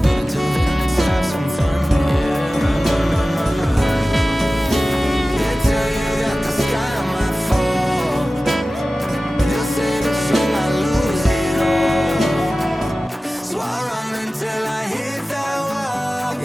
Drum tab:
CC |x-----|------|------|------|
HH |-xxxxx|xxxxxx|xxxxxx|xxxxxx|
SD |---o--|---o--|---o--|---o--|
BD |o-----|o----o|o-----|o----o|

CC |------|------|------|
HH |xxxxxx|xxxxxx|xxxxxx|
SD |---o--|---o--|---o--|
BD |o-----|o----o|o-----|